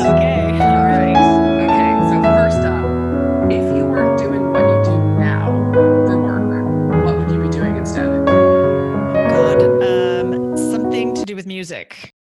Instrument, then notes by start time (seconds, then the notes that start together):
grand piano
0.04 E2 E5
0.35 E3
0.60 A3 F#5
0.90 C#4
1.15 E4 G#5
1.45 C#4
1.68 A3 A5
1.99 E3
2.23 E2 E5
2.54 B2
2.83 B3
3.12 C#4
3.42 F#2
3.70 C#3
3.97 A#3 C#5
4.29 C#4
4.55 G#2 C#5
4.87 D#3
5.17 G#3
5.47 B3
5.73 D#4 B4
6.07 B3
6.36 G#3
6.66 D#3
6.90 E2 G#4
7.27 E3
7.61 G#3
7.97 C#4
8.27 F#2 C#5
8.63 C#3
8.94 G#3
9.14 D#5
9.25 A#3 C#5
9.35 B4
9.46 C#5
9.54 B2 B4
9.88 F#3
10.20 B3
10.52 D#4
10.84 F#4
11.17 D#4